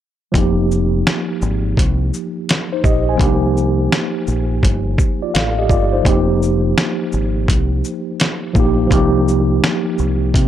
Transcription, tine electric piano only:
0.32 F3 A#3
0.36 D#4 G4
2.73 D#4 C5
2.85 G4 D#5
3.09 C5 G#5
3.16 F3 A#3 D4
3.22 G4
3.26 D#4
5.22 F4 D5
5.34 A4 F5
5.58 G4 D#5
5.70 F4 D5
5.92 D#4 C5
6.03 F3 A#3 D#4
6.09 G4
8.54 F3 A#3 D#4
8.59 G4
8.87 F3 A#3 D#4
8.93 G4

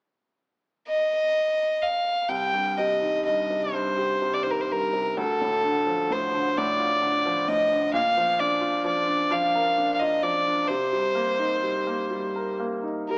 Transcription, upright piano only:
2.29 C2
2.53 G2
2.79 C3
3.02 D#3
3.27 G2
3.50 C3
3.73 G2
3.98 G4
4.22 C3
4.46 D#3
4.70 G2
4.93 C3
5.17 D2
5.41 A2
5.64 D3
5.87 F3
6.10 A2
6.35 D3
6.58 A2
6.80 F4
7.02 D3
7.26 F3
7.48 A2
7.72 D3
7.93 A#2
8.18 F3
8.40 D4
8.61 F4
8.85 F3
9.08 D4
9.31 F3
9.55 A#4
9.78 D4
10.01 F4
10.23 F3
10.46 D4
10.69 C3
10.92 G3
11.15 A#3
11.39 D#4
11.62 G3
11.87 A#3
12.11 G3
12.36 A#4
12.60 A#3
12.83 D#4
13.09 G3

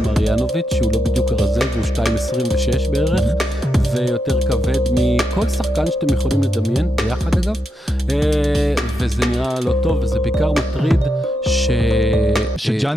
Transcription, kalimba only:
Already playing: D#5
0.27 D5
0.49 C5
0.71 C5
0.93 A#4
1.16 C5
1.38 D5
2.06 D5
2.28 C5
2.51 C5
2.73 A#4
2.95 C5
3.18 D5
3.85 D5
4.07 C5
4.29 C5
4.52 A#4
4.74 C5
4.97 D5
5.64 D5
5.86 C5
9.67 C5
9.89 A#4
10.12 C5
10.34 D5
10.56 D#5
11.01 D5
11.24 C5
11.46 C5
11.68 A#4
11.91 C5
12.13 D5
12.36 D#5

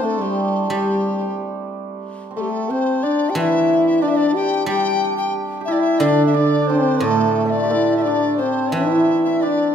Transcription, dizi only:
0.05 A4
0.22 G4
0.72 G4
2.36 A4
2.41 G4
2.50 A4
2.71 C5
3.03 D5
3.30 G5
3.36 E5
3.86 E5
4.02 D5
4.08 E5
4.17 D5
4.35 G5
4.67 G5
5.17 G5
5.65 E5
5.72 D5
5.80 E5
5.99 D5
6.26 E5
6.35 D5
6.67 C5
7.03 A4
7.46 E5
7.51 D5
7.97 E5
8.02 D5
8.37 C5
8.74 E5
9.24 E5
9.41 D5

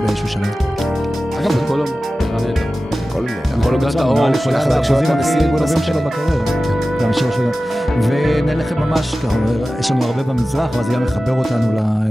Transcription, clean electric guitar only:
0.25 muted clean electric guitar stroke
0.42 G#3 D#4 G4
0.61 muted clean electric guitar stroke
0.78 D4 G4 A#4
1.14 muted clean electric guitar stroke
1.32 D4 G4 A#4
1.49 D4 G4 A#4
1.84 muted clean electric guitar stroke
2.02 D4 G4 A#4
2.56 C#4 G4 A#4
2.75 muted clean electric guitar stroke
2.91 C#4 G4 A#4
3.09 muted clean electric guitar stroke
3.26 C#4 G4 A#4
3.44 muted clean electric guitar stroke
3.62 F4 C5 E5
3.98 muted clean electric guitar stroke
4.16 F4 C5 F5
4.34 F4 C5 E5
4.69 muted clean electric guitar stroke
4.87 F4 C5 E5
5.05 muted clean electric guitar stroke
5.22 F4 C5 E5
5.40 muted clean electric guitar stroke
5.58 muted clean electric guitar stroke
5.94 muted clean electric guitar stroke
6.11 F4 C5 E5
6.29 muted clean electric guitar stroke
6.46 F4 B4 E5
6.82 muted clean electric guitar stroke
7.00 F4 B4 E5
7.17 F4 B4 E5
7.53 muted clean electric guitar stroke
7.70 F4 B4 E5
7.89 muted clean electric guitar stroke
8.24 F4 B4 E5
8.42 muted clean electric guitar stroke
8.59 muted clean electric guitar stroke
8.77 F4 B4 E5
8.95 muted clean electric guitar stroke
9.13 muted clean electric guitar stroke
9.31 G4 B4 E5
9.66 muted clean electric guitar stroke
9.84 G4 B4 G5
10.01 G4 B4 E5
10.37 muted clean electric guitar stroke
10.55 G4 B4 E5
10.73 muted clean electric guitar stroke
10.90 G4 B4 E5
11.25 muted clean electric guitar stroke
11.61 muted clean electric guitar stroke

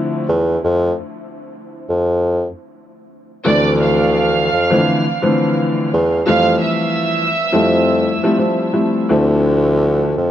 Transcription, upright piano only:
Already playing: D3 F3 A3 C4 E4
3.44 D3 E3 F3 A3 C4
4.70 D3 E3 F3 A3 C4
5.22 D3 E3 F3 A3 C4
6.26 E3 F3 G3 A3 C4
7.52 F3 G3 A3 C4 E4
8.23 F3 G3 A3 C4 E4
8.38 F3 G3 A3 C4 E4
8.73 F3 G3 A3 C4 E4
9.09 D3 F3 A3 C4 E4

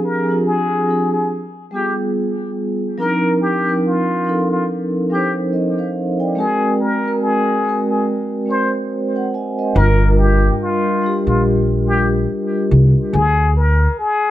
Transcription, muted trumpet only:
0.04 A#4
0.46 G#4
1.13 G#4
1.73 G4
3.00 A#4
3.41 G4
3.84 F4
4.51 F4
5.11 G4
6.38 G#4
6.80 A#4
7.22 G#4
7.90 G#4
8.49 C5
9.77 A#4
10.18 G4
10.61 F4
11.27 F4
11.88 G4
13.14 G#4
13.57 A#4
13.99 G#4

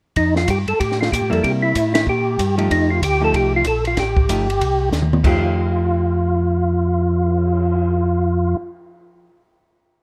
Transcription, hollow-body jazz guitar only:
1.30 G3 A#3 E4
2.58 F3 A3 D#4 G4
3.20 F3 A3 D#4 G4
4.29 F3 A3 D#4 G4
5.23 F3 A3 D#4 G4

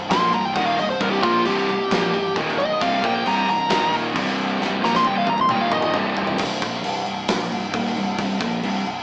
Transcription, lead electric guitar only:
0.11 C6
0.34 A#5
0.45 G5
0.55 F#5
0.66 F5
0.79 D#5
0.90 C5
1.02 A#4
1.10 G4
1.22 F4
1.46 G4
2.58 D#5
2.82 F5
3.06 G5
3.27 A#5
3.50 A#5
4.85 A#5
4.96 C6
5.07 G5
5.18 F5
5.30 A#5
5.41 C6
5.51 G5
5.61 F5
5.73 D#5

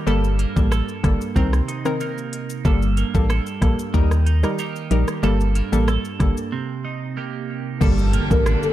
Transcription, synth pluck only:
0.07 G3 A#3 A4
0.56 G3 A#3 A4
1.04 G3 A#3 A4
1.36 D#3 C4 A#4
1.85 D#3 C4 A#4
2.65 G3 A#3 A4
3.14 G3 A#3 A4
3.61 G3 A#3 A4
3.94 G3 D#4 A#4
4.43 G3 D#4 A#4
4.91 G3 D#4 A#4
5.23 G3 A#3 A4
5.72 G3 A#3 A4
6.20 G3 A#3 A4
7.81 G3 A#3 A4
8.30 G3 A#3 A4

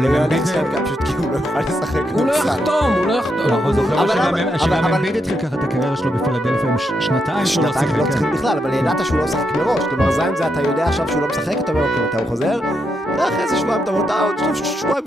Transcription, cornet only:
0.06 F#4
0.18 G4
0.29 A4
0.54 B4
0.62 A4
0.74 B4
0.97 A4
1.09 F#4
1.20 G4
1.44 A4
1.69 F#4
1.93 F#4
2.04 G4
2.15 A4
2.37 B4
2.48 A4
2.60 B4
2.82 C#5
3.06 A4
3.15 C#5
3.29 B4
3.51 A4
3.72 G4
3.85 A4
3.95 B4
4.17 D5
4.52 A4
4.63 B4
5.55 F#4
5.67 G4
5.79 A4
6.00 B4
6.10 A4
6.22 B4
6.27 C#5
6.32 B4
6.44 C#5
6.65 A4
6.76 C#5
6.89 B4
7.10 A4
7.33 F#4
7.45 G4
7.55 A4
7.79 B4
7.90 A4
8.01 B4
8.21 A4
8.32 F#4
8.43 G4
8.66 A4
8.89 F#4
9.11 F#4
9.22 G4
9.34 A4
9.57 B4
9.66 A4
9.77 B4
9.98 C#5
10.23 A4
10.31 C#5
10.42 B4
10.65 A4
10.86 G4
10.97 A4
11.07 B4
11.30 D5
11.62 A4
11.74 B4
12.60 A4
12.72 F#4
12.83 G4
13.05 A4
13.17 C5
13.26 A#4
13.47 A4
13.59 A4
13.84 G4
13.93 F#4
14.00 G4
14.06 F#4
14.36 A4
14.50 F#4
14.60 G4
14.82 A4

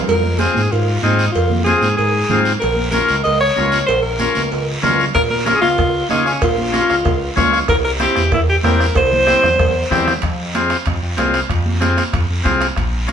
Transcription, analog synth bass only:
0.08 F2
0.57 G#2
0.73 G#2
1.04 G#2
1.36 F2
1.82 G#2
1.99 G#2
2.31 G#2
2.63 A#1
3.10 C#2
3.26 C#2
3.58 C#2
3.89 A#1
4.37 C#2
4.53 C#2
4.84 C#2
5.15 A#1
5.64 C#2
5.79 C#2
6.11 C#2
6.43 A#1
6.90 C#2
7.06 C#2
7.38 C#2
7.69 C2
8.17 E2
8.32 E2
8.64 E2
8.96 C2
9.44 E2
9.60 E2
9.92 E2
10.24 F2
10.87 F2
11.03 F2
11.18 C2
11.50 F2
12.14 F2
12.30 F2
12.46 C2
12.78 A#1

